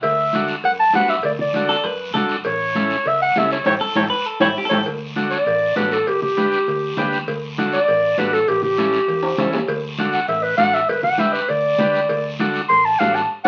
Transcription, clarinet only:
0.03 0.45 E5 medium
0.65 0.72 F#5 loud
0.80 0.94 A5 loud
0.95 1.11 F#5 loud
1.10 1.25 E5 medium
1.25 1.32 D5 medium
1.41 1.97 D5 medium
2.46 3.09 C#5 loud
3.08 3.21 E5 loud
3.22 3.40 F#5 loud
3.38 3.52 E5 loud
3.52 3.66 C#5 medium
3.67 3.74 C#5 loud
3.96 4.03 C#5 medium
4.41 4.48 C#5 loud
4.69 4.77 C#5 medium
5.31 5.75 D5 loud
5.76 5.94 B4 medium
5.93 6.09 A4 medium
6.07 6.22 G4 medium
6.22 7.10 G4 loud
7.73 8.20 D5 loud
8.19 8.34 B4 medium
8.33 8.50 A4 loud
8.49 8.63 G4 loud
8.63 9.51 G4 loud
10.14 10.28 F#5 medium
10.28 10.44 E5 medium
10.43 10.57 B4 medium
10.58 10.76 F#5 loud
10.74 10.91 E5 medium
10.89 11.03 B4 medium
11.04 11.21 F#5 loud
11.20 11.34 E5 medium
11.33 11.51 B4 medium
11.49 12.37 D5 loud
12.69 12.87 C6 loud
12.85 13.01 A5 medium
12.99 13.16 F5 loud
13.15 13.30 A5 medium

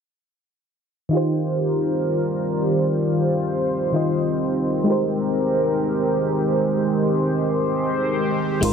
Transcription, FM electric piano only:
1.09 3.88 D#3 medium
1.09 3.89 D#4 medium
1.09 3.90 F4 medium
1.15 3.91 G4 medium
1.15 3.92 C5 medium
3.92 4.87 D#3 medium
3.92 4.85 D#4 soft
3.92 4.88 F4 soft
3.92 4.87 G4 soft
3.92 4.89 D#5 medium
4.84 8.57 G#3 medium
4.84 8.58 D#4 medium
4.84 8.59 G4 medium
4.90 8.60 A#4 medium
4.90 8.61 C5 medium
8.61 8.72 G#3 medium
8.61 8.72 D#4 medium
8.61 8.72 F4 medium
8.61 8.72 A#4 medium
8.61 8.72 C5 medium

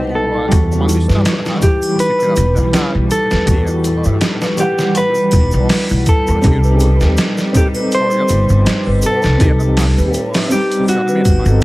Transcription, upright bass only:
0.00 0.48 C2 medium
0.52 1.05 E2 loud
1.09 1.24 G2 medium
2.37 2.54 E1 medium
2.58 2.72 B1 medium
2.95 3.09 B1 medium
3.32 3.46 E2 medium
3.48 4.01 E2 loud
4.05 4.20 G2 medium
5.33 5.50 E1 medium
5.54 5.68 B1 medium
5.91 6.05 B1 medium
6.28 6.42 E2 medium
6.44 6.97 C2 loud
7.01 7.16 D#2 medium
8.30 8.47 G1 medium
8.50 8.64 G1 medium
8.87 9.01 G1 medium
9.24 9.38 C2 medium
9.41 9.94 C2 loud
9.98 10.13 D#2 medium
11.26 11.43 G1 medium
11.46 11.63 G1 loud

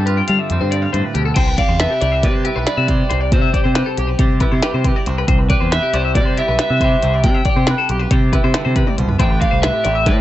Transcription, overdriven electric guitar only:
1.35 1.58 G5 loud
1.58 1.80 F5 medium
1.80 2.25 E5 medium
2.25 2.65 B4 medium
2.67 3.33 D5 medium
3.33 5.03 C5 medium
5.50 5.72 B4 medium
5.72 5.94 E5 medium
5.95 6.16 C5 medium
6.17 6.38 D5 medium
6.38 6.58 E5 medium
6.61 7.24 E5 medium
7.24 8.94 G5 loud
9.21 9.41 G5 loud
9.41 9.62 F5 medium
9.62 10.08 E5 medium
10.06 10.21 B4 medium

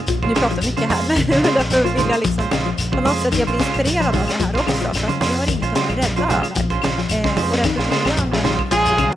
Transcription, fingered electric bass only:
0.09 0.30 A#1 medium
0.36 0.57 A#1 medium
0.62 0.73 A#1 medium
0.90 1.21 F2 medium
1.31 1.41 A#1 medium
1.58 2.09 A#1 medium
2.25 2.46 A#1 loud
2.53 2.73 A#1 medium
2.79 2.90 A#1 medium
3.07 3.38 F2 medium
3.48 3.57 A#1 medium
3.75 4.26 A#1 medium
4.41 4.62 A#1 medium
4.68 4.88 A#1 medium
4.95 5.06 A#1 medium
5.21 5.53 F2 medium
5.62 5.72 A#1 medium
5.89 6.41 A#1 medium
6.57 6.77 A#1 medium
6.84 7.05 A#1 medium
7.11 7.22 A#1 medium
7.37 7.69 F2 medium
7.78 7.88 A#1 medium
8.05 8.56 A#1 medium
8.72 9.13 A#1 loud

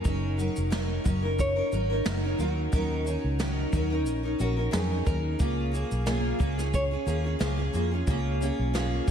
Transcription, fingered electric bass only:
0.05 0.48 F#1 loud
0.57 0.97 F1 medium
1.05 1.60 F#1 medium
1.72 2.00 G#1 medium
2.06 2.33 F#1 medium
2.39 2.66 D#2 medium
2.73 3.15 D#2 medium
3.24 3.64 C#2 medium
3.73 4.07 D#2 medium
4.07 4.34 A#1 medium
4.40 4.67 A#1 medium
4.73 5.01 F2 medium
5.07 5.34 D#2 medium
5.40 5.82 C#2 loud
5.91 6.31 B1 medium
6.40 6.95 C#2 medium
7.06 7.34 D#2 medium
7.40 7.68 C#2 medium
7.74 8.01 F2 medium
8.07 8.50 C#2 medium
8.59 8.99 B1 medium

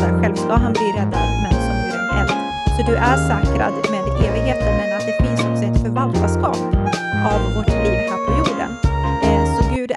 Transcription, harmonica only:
0.77 0.93 A#5 medium
1.15 1.45 G#5 medium
1.45 1.54 G#5 medium
1.53 1.94 G5 loud
1.93 2.33 F5 medium
2.32 2.92 G#5 medium
2.90 3.07 F5 medium
3.09 3.49 F5 medium
3.48 3.84 C#5 medium
3.86 4.18 C#5 medium
4.16 4.25 D5 medium
4.24 5.77 D#5 medium
6.86 6.94 G#5 medium
6.92 7.33 G5 medium
7.31 7.63 F5 medium
7.63 7.72 F5 medium
7.70 8.11 D#5 loud
8.09 8.48 C#5 medium
8.47 8.88 F5 medium
8.86 9.76 A#4 medium

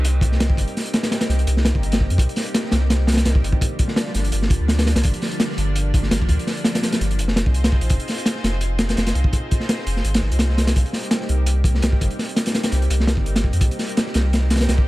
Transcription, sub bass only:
0.00 0.39 C2 medium
0.40 0.56 C2 loud
0.57 0.66 G1 loud
1.29 1.45 C2 medium
1.47 1.73 C2 medium
1.75 2.09 G1 medium
2.10 2.18 F2 loud
2.18 2.27 C2 loud
2.72 3.24 C2 medium
3.26 3.42 C2 loud
3.43 3.52 G1 loud
4.15 4.31 G1 medium
4.33 4.59 G1 medium
4.60 4.94 D2 medium
4.96 5.03 C2 loud
5.05 5.13 G1 loud
5.58 6.10 G1 medium
6.11 6.28 G1 medium
6.29 6.38 D2 loud
7.01 7.20 G1 medium
7.19 7.45 F1 medium
7.46 7.80 C2 medium
7.82 7.89 A#1 loud
7.90 7.99 F1 loud
8.44 8.96 F1 medium
8.97 9.13 F1 loud
9.15 9.24 C2 loud
9.86 10.03 F1 medium
10.04 10.21 G#1 loud
10.22 10.31 G#1 medium
10.32 10.74 C2 medium
10.76 10.84 C2 loud
11.29 11.81 C2 medium
11.83 11.99 C2 loud
12.01 12.10 G1 loud
12.72 12.88 C2 medium
12.90 13.16 C2 medium
13.17 13.51 G1 medium
13.53 13.61 F2 loud
13.61 13.70 C2 loud
14.15 14.67 C2 medium
14.69 14.85 C2 loud

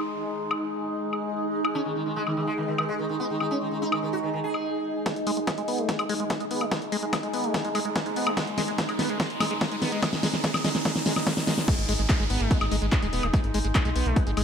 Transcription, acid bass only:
5.06 5.13 G#3 medium
5.27 5.31 G#3 loud
5.37 5.40 G#3 medium
5.47 5.52 G#3 medium
5.58 5.62 G#3 medium
5.68 5.80 B3 medium
5.78 5.90 A3 medium
5.89 5.96 G#3 medium
5.99 6.04 G#3 medium
6.09 6.14 G#3 loud
6.20 6.24 G#3 medium
6.30 6.35 G#3 medium
6.40 6.45 G#3 medium
6.51 6.63 B3 medium
6.61 6.66 A3 medium
6.71 6.78 G#3 medium
6.92 6.97 G#3 loud
7.03 7.05 G#3 medium
7.13 7.17 G#3 medium
7.23 7.28 G#3 medium
7.34 7.45 B3 medium
7.44 7.56 A3 medium
7.54 7.61 G#3 medium
7.65 7.69 G#3 medium
7.75 7.80 G#3 loud
7.85 7.90 G#3 medium
7.96 8.00 G#3 medium
8.06 8.11 G#3 medium
8.16 8.28 B3 medium
8.27 8.31 A3 medium
8.37 8.44 G#3 medium
8.58 8.62 G#3 medium
8.68 8.71 G#3 medium
8.78 8.83 G#3 medium
8.89 8.93 G#3 medium
8.99 9.09 B3 medium
9.09 9.18 G#3 medium
9.20 9.27 G#3 medium
9.40 9.45 G#3 loud
9.51 9.54 G#3 medium
9.61 9.66 G#3 medium
9.71 9.76 G#3 medium
9.82 9.92 B3 medium
9.92 10.01 G#3 medium
10.03 10.09 G#3 medium
10.23 10.28 G#3 loud
10.34 10.36 G#3 medium
10.44 10.51 G#3 medium
10.65 10.69 G#3 loud
10.75 10.78 G#3 medium
10.85 10.92 G#3 medium
11.06 11.13 G#3 medium
11.27 11.34 G#3 medium
11.47 11.54 G#3 medium
11.68 11.75 G#3 medium
11.89 11.93 G#3 loud
11.99 12.02 G#3 medium
12.09 12.14 G#3 medium
12.20 12.24 G#3 medium
12.30 12.42 B3 medium
12.40 12.52 A3 medium
12.51 12.58 G#3 medium
12.61 12.66 G#3 medium
12.71 12.76 G#3 loud
12.82 12.86 G#3 medium
12.92 12.97 G#3 medium
13.03 13.07 G#3 medium
13.13 13.25 B3 medium
13.23 13.28 A3 medium
13.34 13.40 G#3 medium
13.54 13.59 G#3 loud
13.65 13.67 G#3 medium
13.75 13.80 G#3 medium
13.85 13.90 G#3 medium
13.96 14.08 B3 medium
14.06 14.18 A3 medium
14.16 14.23 G#3 medium
14.27 14.31 G#3 medium
14.37 14.42 G#3 loud

